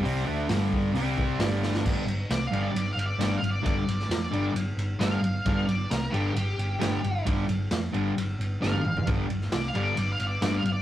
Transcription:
<<
  \new Staff \with { instrumentName = "Lead electric guitar" } { \time 4/4 \key c \major \tempo 4 = 133 r1 | r4 \tuplet 3/2 { d''8 f''8 d''8 d''8 f''8 d''8 d''8 f''8 d''8 } | d''2 r4 f''4~ | f''8 d''8 bes'8 g'8 g'2 |
r2. f''4 | r4 \tuplet 3/2 { d''8 f''8 d''8 d''8 f''8 d''8 d''8 f''8 d''8 } | }
  \new Staff \with { instrumentName = "Distorted electric guitar" } { \clef bass \time 4/4 \key c \major <c g c'>8 <d a d'>8 <g, d g>4 <c g c'>4 <g, d g>4 | <g, d g>8 r4 <g, d g>8 r4 <g, d g>8 r8 | <g, d g>8 r4 <g, d g>8 r4 <g, d g>8 r8 | <g, d g>8 r4 <g, d g>8 r4 <g, d g>8 r8 |
<g, d g>8 r4 <g, d g>8 r4 <g, d g>8 r8 | <g, d g>8 r4 <g, d g>8 r4 <g, d g>8 r8 | }
  \new Staff \with { instrumentName = "Picked electric bass" } { \clef bass \time 4/4 \key c \major c,8 d,8 g,,4 c,4 g,,4 | g,,8 g,,8 c,8 g,,8 g,,8 g,,8 g,,8 g,,8 | g,,8 g,,8 f,8 g,,8 g,,8 g,,8 g,,8 g,,8 | g,,8 g,,8 c,8 g,,8 g,,8 g,,8 g,,8 g,,8 |
g,,8 g,,8 f,8 g,,8 g,,8 g,,8 g,,8 g,,8 | g,,8 g,,8 c,8 g,,8 g,,8 g,,8 g,,8 g,,8 | }
  \new DrumStaff \with { instrumentName = "Drums" } \drummode { \time 4/4 hho4 <hho sn>8 bd8 hho8 bd8 <hho sn>8 sn16 sn16 | <cymc bd>8 cymr8 <cymr sn>8 cymr8 cymr8 cymr8 <cymr sn>8 cymr8 | <bd cymr>8 cymr16 sn16 <cymr sn>8 cymr8 cymr8 cymr8 <cymr sn>8 cymr8 | <bd cymr>8 cymr8 <cymr sn>8 cymr8 cymr8 cymr8 <cymr sn>8 cymr8 |
<bd cymr>8 cymr8 <cymr sn>8 cymr8 cymr8 cymr8 sn16 tommh16 toml16 tomfh16 | <bd cymr>8 cymr16 sn16 <cymr sn>8 cymr8 cymr8 cymr8 <cymr sn>8 cymr8 | }
>>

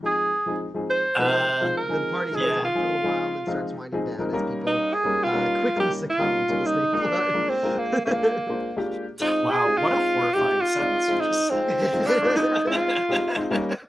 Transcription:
<<
  \new Staff \with { instrumentName = "Tenor saxophone" } { \time 4/4 \key aes \lydian \tempo 4 = 105 aes'4 r8 c''8 c''4 bes'4 | aes'8 f'2 r4. | ees'8 aes'8 f'4 g'8 f'4 ees'8 | d'4 c'8 bes8 bes4. r8 |
ees'8 aes'8 f'4 g'8 f'4 ees'8 | c'4 d'8 ees'8 f'4. r8 | }
  \new Staff \with { instrumentName = "Upright piano" } { \time 4/4 \key aes \lydian <f aes c' ees' aes'>8 r16 <f aes c' ees' aes'>16 r16 <f aes c' ees' aes'>8 r16 <f aes c' ees' bes'>8 r16 <f aes c' ees' f'>16 r16 <f aes c' ees' aes'>8 r16 | <f aes c' ees' aes'>8 r16 <f aes c' ees' aes'>16 r16 <f aes c' ees' aes'>8 r16 <f aes c' ees' f'>8 r16 <f aes c' ees' aes'>16 r16 <f aes c' ees' bes'>16 <g bes des' ees' bes'>8~ | <g bes des' ees' bes'>8 r16 <g bes des' ees' bes'>16 r16 <g bes des' ees' bes'>8 r16 <g bes des' ees' bes'>8 r16 <g bes des' ees' bes'>16 r16 <g bes des' ees' bes'>8 r16 | <aes bes d' f' bes'>8 r16 <aes bes d' f' bes'>16 r16 <aes bes d' f' bes'>8 r16 <aes bes d' f' bes'>8 r16 <aes bes d' f' c''>16 r16 <aes bes d' f' g'>8 r16 |
<aes c' ees' f' c''>8 r16 <aes c' ees' f' g'>16 r16 <aes c' ees' f' c''>8 r16 <aes c' ees' f' g'>8 r16 <aes c' ees' f' d''>16 r16 <aes c' ees' f' c''>8 r16 | <aes c' ees' f' c''>8 r16 <aes c' ees' f' c''>16 r16 <aes c' ees' f' c''>8 r16 <aes c' ees' f' c''>8 r16 <aes c' ees' f' g'>16 r16 <aes c' ees' f' c''>16 <g bes des' ees' bes'>8 | }
>>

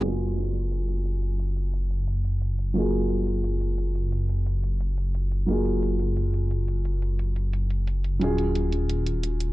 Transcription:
<<
  \new Staff \with { instrumentName = "Felt piano" } { \time 4/4 \key fis \major \tempo 4 = 176 <fis ais gis'>1~ | <fis ais gis'>1 | <fis ais eis' gis'>1~ | <fis ais eis' gis'>1 |
<fis ais eis' gis'>1~ | <fis ais eis' gis'>1 | <fis cis' eis' gis'>1 | }
  \new Staff \with { instrumentName = "Detuned saw bass" } { \clef bass \time 4/4 \key fis \major fis,,1~ | fis,,1~ | fis,,1~ | fis,,1 |
fis,,1~ | fis,,1 | dis,,1 | }
  \new DrumStaff \with { instrumentName = "Drums" } \drummode { \time 4/4 hh8 hh8 hh8 hh8 hh8 hh8 hh8 hh8 | hh8 hh8 hh8 hh8 hh8 hh8 hh8 hh8 | hh8 hh8 hh8 hh8 hh8 hh8 hh8 hh8 | hh8 hh8 hh8 hh8 hh8 hh8 hh8 hh8 |
hh8 hh8 hh8 hh8 hh8 hh8 hh8 hh8 | hh8 hh8 hh8 hh8 hh8 hh8 hh8 hh8 | hh8 hh8 hh8 hh8 hh8 hh8 hh8 hh8 | }
>>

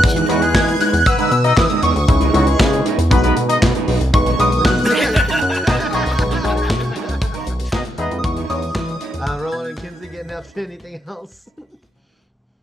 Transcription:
<<
  \new Staff \with { instrumentName = "Synth bell" } { \time 4/4 \key b \major \tempo 4 = 117 fis'''4 gis'''8 fis'''8 e'''8 e'''8 dis'''8 cis'''8~ | cis'''4 r2. | cis'''8 dis'''8 fis'''4 fis'''4 dis'''8 cis'''8~ | cis'''2~ cis'''8 r4 r16. dis'''32 |
cis'''8 dis'''8 dis'''4 e'''8 gis'''4 b'''8~ | b'''2. r4 | }
  \new Staff \with { instrumentName = "Horn section" } { \time 4/4 \key b \major r8 <fis fis'>16 <gis gis'>8. r8 <b b'>16 <b b'>16 r16 <dis' dis''>16 r4 | r8 <fis fis'>16 <gis gis'>8. r8 <b b'>16 <b b'>16 r16 <dis' dis''>16 r4 | r2. <b dis' gis' dis''>16 r16 <b dis' gis' dis''>8 | r2. <b dis' gis' dis''>16 r16 <b dis' gis' dis''>8 |
r1 | r1 | }
  \new Staff \with { instrumentName = "Analog polysynth" } { \time 4/4 \key b \major <gis b dis' e' b'>8 <gis b dis' e' b'>4. r2 | <gis cis' dis' e' b'>8 <gis cis' dis' e' b'>4. <gis b dis' fis' b'>4. r8 | <gis dis' fis' b'>8 <gis dis' fis' b'>4. r2 | <gis dis' fis' b'>8 <gis dis' fis' gis'>4. r4. <gis dis' e' b'>8~ |
<gis dis' e' b'>8 <gis dis' e' cis''>4. r2 | <b dis' e' cis''>8 <b dis' e' cis''>4. r2 | }
  \new Staff \with { instrumentName = "Clean electric guitar" } { \time 4/4 \key b \major r16 <gis b dis' gis'>16 <gis b dis' gis'>16 r8. <gis b dis' gis'>16 r8 <gis b dis' ais'>16 r8. <gis b dis' gis'>16 <gis b dis' gis'>16 r16 | r16 <e b dis' gis'>16 <e b dis' gis'>16 r8. <e b dis' gis'>16 r8 <fis b dis' ais'>16 r8. <fis b dis' gis'>16 <fis b dis' gis'>16 r16 | r16 <fis b dis' gis'>16 <fis b dis' gis'>16 r8. <fis b dis' gis'>16 r8 <fis b dis' ais'>16 r8. <fis b dis' gis'>16 <fis b dis' gis'>16 r16 | r16 <fis b dis' gis'>16 <fis b dis' gis'>16 r8. <fis b dis' gis'>16 r8 <fis b dis' ais'>16 r4. |
r16 <e b dis' gis'>16 <e b dis' gis'>16 r8. <e b dis' gis'>16 r8 <e b dis' ais'>16 r8. <e b dis' gis'>16 <e b dis' gis'>16 r16 | r16 <e b dis' gis'>16 <e b dis' gis'>16 r8. <e b dis' gis'>16 r8 <e b dis' ais'>16 <e b dis' gis'>16 r8. <e b dis' gis'>16 r16 | }
  \new Staff \with { instrumentName = "Analog synth bass" } { \clef bass \time 4/4 \key b \major e,8 e,8 e8 r16 e,16 r8 b,8 e16 r16 e,16 d,16 | cis,8 cis,8 cis8 r16 e,16 b,,8 b,8 b,16 r16 b,,16 c,16 | b,,8 b,,8 b,8 r16 b,,16 r8 fis,8 b,16 r16 b,,16 c,16 | b,,8 b,,8 b,8 r16 cis,16 r8 b,,8 b,16 r16 e,16 eis,16 |
e,8 e,8 e8 r16 e,16 r8 b,8 e16 r16 e,16 d,16 | cis,8 cis,8 cis8 r16 e,16 r8 cis,8 r16 cis16 r16 d,16 | }
  \new DrumStaff \with { instrumentName = "Drums" } \drummode { \time 4/4 <hh bd>16 hh16 hh16 hh16 <hc bd sn>16 hh16 hh16 hh16 <hh bd>16 hh16 hh16 hh16 <hc bd sn>16 hh16 hh16 hh16 | <hh bd>16 hh16 hh16 hh16 <hc bd sn>16 hh16 hh16 hh16 <hh bd>16 hh16 hh16 hh16 <hc bd sn>16 hh16 hho16 hh16 | <hh bd>16 hh16 hh16 hh16 <hc bd sn>16 hh16 hh16 hh16 <hh bd>16 hh16 hh16 hh16 <hc bd sn>16 hh16 hh16 hh16 | <hh bd>16 hh16 hh16 hh16 <hc bd sn>16 hh16 hh16 hh16 <hh bd>16 hh16 hh16 hh16 <hc bd sn>16 hh16 hh16 hh16 |
<hh bd>16 hh16 hh16 hh16 <hc bd sn>16 hh16 hh16 hh16 <hh bd>16 hh16 hh16 hh16 <hc bd sn>16 hh16 hh16 hh16 | <hh bd>16 hh16 hh16 hh16 <hc bd sn>16 hh16 hh16 hh16 <hh bd>16 hh16 hh16 hh16 <hc bd sn>16 hh16 hho16 hh16 | }
>>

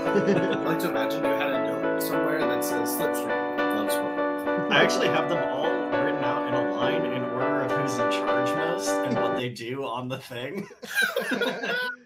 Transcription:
<<
  \new Staff \with { instrumentName = "Grand piano" } { \time 4/4 \key b \minor \tempo 4 = 102 <cis' e' a' b'>8 <cis' e' a' cis''>8 <cis' e' a' cis''>8 <cis' e' a' cis''>8 <cis' e' a' cis''>8 <cis' e' a' e''>8 <cis' e' a' b'>8 <cis' e' a' b'>8 | <d' fis' b' d''>8 <d' fis' b' d''>8 <d' fis' b' d''>8 <d' fis' b' d''>8 <d' fis' b' d''>8 <d' fis' b' d''>8 <d' fis' b' d''>8 <d' fis' b' d''>8 | <d' fis' b' e''>8 <d' fis' b' d''>8 <d' fis' b' e''>8 <d' fis' b' d''>8 <d' fis' b' cis''>8 <d' fis' b' d''>8 <d' fis' b' d''>8 <d' g' b' d''>8~ | <d' g' b' d''>8 <d' g' b' e''>8 <d' g' b' d''>8 <d' g' b' d''>8 <d' g' b' d''>8 <d' g' b' d''>8 <d' g' b' d''>8 <d' g' b' d''>8 | }
  \new Staff \with { instrumentName = "Grand piano" } { \clef bass \time 4/4 \key b \minor <a,, a,>1 | <b,, b,>1 | <b,, b,>2.~ <b,, b,>8 <b,, b,>8~ | <b,, b,>2.~ <b,, b,>8 <b,, b,>8 | }
>>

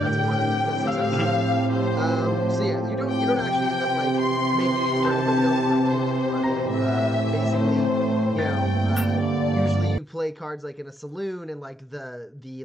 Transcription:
<<
  \new Staff \with { instrumentName = "Grand piano" } { \time 6/8 \key f \major \tempo 4. = 72 g'''4. <f'' e'''>4.~ | <f'' e'''>4. r4. | g'''2. | g'''2~ g'''8 <bes'' bes'''>8~ |
<bes'' bes'''>2~ <bes'' bes'''>8 r8 | a'''2. | }
  \new Staff \with { instrumentName = "Violin section" } { \time 6/8 \key f \major g''4. f''4. | c''4. r4 g''8 | g''4. c'''4. | a''4. c''4. |
e''4. c''4. | g''4. d''4. | }
  \new Staff \with { instrumentName = "Ambient pad" } { \time 6/8 \key f \major << { <f c' c''>2.~ | <f c' c''>2. | <e c' c''>2.~ | <e c' c''>2.~ |
<e c' c''>2. | <d bes d''>2. | } \\ { g'2.~ | g'2. | g'2.~ | g'2. |
a2. | g'2. | } >> }
  \new Staff \with { instrumentName = "Cello section" } { \clef bass \time 6/8 \key f \major a,2.~ | a,2. | c2.~ | c2. |
a,2. | g,2~ g,8 r8 | }
>>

